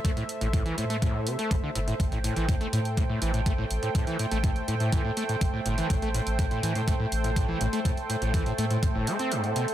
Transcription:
<<
  \new Staff \with { instrumentName = "Analog synth pad" } { \time 4/4 \key a \minor \tempo 4 = 123 << { e''1 | g''1~ | g''1~ | g''1~ |
g''1 | } \\ { <a a' c''>1~ | <a a' c''>1~ | <a a' c''>1~ | <a a' c''>1~ |
<a a' c''>1 | } >> }
  \new Staff \with { instrumentName = "Acid bass" } { \clef bass \time 4/4 \key a \minor a16 a,16 r16 a,16 a,16 e16 a,16 a16 a,8 c16 a16 a,16 d16 a,16 a,16 | r16 a,16 a,16 e16 a,16 a16 a,16 r16 a,16 a,16 e16 a,16 a16 a,16 r16 a,16 | a,16 e16 a,16 a16 a,16 r16 a,16 a,16 e16 a,16 a16 a,16 r16 a,16 a,16 e16 | a,16 a16 a,16 r16 a,16 a,16 e16 a,16 a16 a,16 r16 a,16 a,16 e16 a,16 a16 |
a,16 r16 a,16 a,16 e16 a,16 a16 a,16 r16 a,16 a16 c'16 g,16 a,16 b,16 r16 | }
  \new Staff \with { instrumentName = "Analog synth bass" } { \clef bass \time 4/4 \key a \minor r8. a,,8 r16 a,8. r8. a,,16 r16 g,,16 r16 | a,,8 r16 a,,8 r16 a,8. r16 a,,8. r16 a,,16 r16 | r8. a,,8 r16 a,8. r8. a,,16 r16 g,,16 r16 | a,,8 r16 a,,8 r16 a,8. r16 a,,8. r16 a,,16 r16 |
r8. a,,8 r16 a,8. g,,16 r4. | }
  \new DrumStaff \with { instrumentName = "Drums" } \drummode { \time 4/4 <hh bd>16 hh16 hh16 hh16 <hh bd>16 hh16 hh16 hh16 <hh bd>8 hh16 hh16 <hh bd>8 hh16 hh16 | <hh bd>16 hh16 hh16 hh16 <hh bd>16 hh16 hh16 hh16 <hh bd>8 hh16 hh16 <hh bd>8 hh16 hh16 | <hh bd>16 hh16 hh16 hh16 <hh bd>16 hh16 hh16 hh16 <hh bd>8 hh16 hh16 <hh bd>8 hh16 hh16 | <hh bd>16 hh16 hh16 hh16 <hh bd>16 hh16 hh16 hh16 <hh bd>8 hh16 hh16 <hh bd>8 hh16 hh16 |
<hh bd>16 hh16 hh16 hh16 <hh bd>16 hh16 hh16 hh16 <hh bd>8 hh16 hh16 hh16 hh16 hh16 hh16 | }
>>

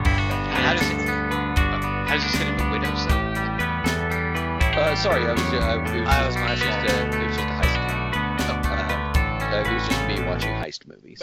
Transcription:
<<
  \new Staff \with { instrumentName = "Clean electric guitar" } { \time 6/8 \key g \lydian \tempo 4. = 79 r4 b'8 a'4 b'8 | d''4 b'8 d''4 b'8 | g'4 b'8 a'4 b'8 | cis''4 a'8 cis''4 a'8 |
r4 b'8 a'4 b'8 | d''4 b'8 d''4 b'8 | a'4 b'8 a'4 b'8 | }
  \new Staff \with { instrumentName = "Clean electric guitar" } { \clef bass \time 6/8 \key g \lydian << { <g b e'>16 fis'16 b8 d'4 b4 | fis'8 b8 b16 d'8. b4 | g'8 g8 b4 g4 | e'16 g'16 g8 b2 |
fis'8 g16 a16 b4 a4 | e'16 fis'16 a8 b4 a4 | a'8 cis'8 fis'2 | } \\ { <g, d>4. g,4 d8 | g,4. g,4 d8 | a,4. e,4 e8 | a,4. fis,8 g,8 a,8 |
b,4. b,4 d8 | b,4. b,4 d8 | a,4. cis8 b,8 a,8 | } >> }
  \new Staff \with { instrumentName = "Fingered electric bass" } { \clef bass \time 6/8 \key g \lydian g,,4 d,8 d,4. | g,,4 d,8 d,4. | a,,4 e,8 e,4. | a,,4 e,8 e,4. |
b,,4 d,8 d,4. | b,,4 d,8 d,4. | a,,4 a,,8 a,,4. | }
  \new DrumStaff \with { instrumentName = "Drums" } \drummode { \time 6/8 <cymc bd>8 hh8 hh8 <hh sn>8 hh8 hh8 | <hh bd>8 hh8 hh8 <hh sn>8 <hh bd>8 hh8 | <hh bd>8 hh8 hh8 <hh sn>8 hh8 hh8 | <hh bd>8 hh8 hh8 <hh sn>8 <hh bd>8 hh8 |
<hh bd>8 hh8 hh8 <hh sn>8 hh8 hh8 | <hh bd>8 hh8 hh8 <hh sn>8 <hh bd>8 hh8 | <hh bd>8 hh8 hh8 <hh sn>8 hh8 hh8 | }
>>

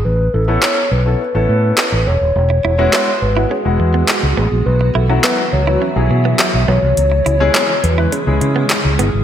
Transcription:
<<
  \new Staff \with { instrumentName = "Soft synth lead" } { \time 4/4 \key e \major \tempo 4 = 104 b'8 a'8 cis''8 b'8 b'4. cis''8~ | cis''4. b'8 gis'4. gis'8 | b'8 a'8 b'8 cis''8 e''4. cis''8~ | cis''4. b'8 gis'4. gis'8 | }
  \new Staff \with { instrumentName = "Grand piano" } { \time 4/4 \key e \major r8 <e' a'>16 <b cis' e' a'>8 r8 <b cis' e' a'>16 r16 <b cis' e' a'>4 r8. | r8 <e' fis'>16 <gis b e' fis'>8 r8 <gis b e' fis'>16 r16 <gis b e' fis'>4 r8. | r8 <e' fis'>16 <fis b e' fis'>8 r8 <fis b e' fis'>16 r16 <fis b e' gis'>4 r8. | r8 <e' gis'>16 <gis cis' e' gis'>8 r8 <gis cis' e' b'>16 r16 <gis cis' e' gis'>4 r8. | }
  \new Staff \with { instrumentName = "Clean electric guitar" } { \time 4/4 \key e \major r1 | r8 e'16 cis'16 b16 r8 e'16 cis'16 r8 b16 r8 b16 r16 | r8 e'16 cis'16 b16 r8 e'16 cis'16 r8 b16 r8 b16 r16 | r8 e'16 cis'16 b16 r8 e'16 cis'16 r8 b16 r8 b16 r16 | }
  \new Staff \with { instrumentName = "Ambient pad" } { \clef bass \time 4/4 \key e \major << { r1 | <e b fis'>1~ | <e b fis'>1 | <cis gis e'>1 | } \\ { r1 | gis1 | fis1 | r1 | } >> }
  \new Staff \with { instrumentName = "Fingered electric bass" } { \clef bass \time 4/4 \key e \major a,,8 a,,8 r8 b,,8 r16 a,,16 a,8 r16 a,,16 e,,16 dis,,16 | e,,8 e,,8 r8 gis,,8 r16 e,,16 e,8 r16 cis,16 a,,16 ais,,16 | b,,8 b,,8 r8 cis,8 r16 b,,16 b,8 r16 b,,16 b,,16 c,16 | cis,8 cis,8 r8 e,8 r16 cis,16 cis8 r16 cis,16 g,,16 gis,,16 | }
  \new DrumStaff \with { instrumentName = "Drums" } \drummode { \time 4/4 r4 <hc sn>4 r4 <hc sn>4 | r4 <hc sn>4 r4 <hc sn>4 | r4 <hc sn>4 r4 <hc sn>4 | hh8 hh8 <hc hh sn>8 hh8 hh8 hh8 <hc hh sn>8 hh8 | }
>>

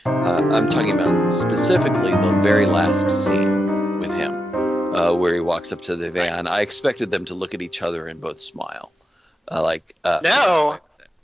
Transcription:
<<
  \new Staff \with { instrumentName = "Grand piano" } { \time 6/8 \key c \minor \tempo 4. = 45 << { c''4. aes'4. | ees''8 d''8 c''8 b'4. | <g' c''>2.~ | <g' c''>2. | } \\ { ees'16 f'16 g'16 f'16 ees'16 d'16 c'8. d'16 ees'16 f'16 | ees'16 d'16 c'16 ees'16 d'16 c'16 d'8 ees'8 f'8 | ees'2.~ | ees'2. | } >> }
  \new Staff \with { instrumentName = "Grand piano" } { \clef bass \time 6/8 \key c \minor c8 d8 ees8 f8 bes,8 c8 | g,4. g4. | c'2.~ | c'2. | }
>>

